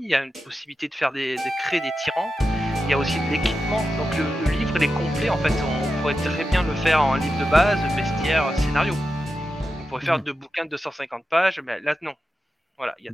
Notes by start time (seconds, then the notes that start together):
0.35 closed hi-hat
1.36 G5, closed hi-hat
1.71 E5
2.04 A5
2.38 A1 A2 G3 C#4 A4 G5, kick, closed hi-hat
2.72 G5, closed hi-hat
2.76 E3
2.81 F#5
2.86 G5
3.07 E2 C#4 G5, closed hi-hat
3.18 F#5
3.43 A1 G4, kick, snare, closed hi-hat
3.76 G3 E5, closed hi-hat
4.09 E2 C#4 C#5, closed hi-hat
4.42 D2 F#3 D4 D5, kick, closed hi-hat
4.46 D3
4.77 B4, closed hi-hat
4.81 D3
5.12 A1 D4 C#5, closed hi-hat
5.47 D2 F#4 F#5, kick, snare, closed hi-hat
5.81 A3 D5, closed hi-hat
6.14 E2 D4 A5, closed hi-hat
6.52 A1 A2 G3 C#4, kick, closed hi-hat
6.84 E3 G5, closed hi-hat
7.20 E2 C#4 G5, closed hi-hat
7.55 A1 G4, kick, snare, closed hi-hat
7.89 G3, closed hi-hat
8.23 C#2 C#4 F#5, closed hi-hat
8.57 D2 D3 F#3 D4 A4 A5, kick, closed hi-hat
8.92 D3, closed hi-hat
9.26 A1 D4, closed hi-hat
9.60 D2 F#4, kick, snare
9.95 A3, mid tom
10.12 snare
10.29 A1 D4, floor tom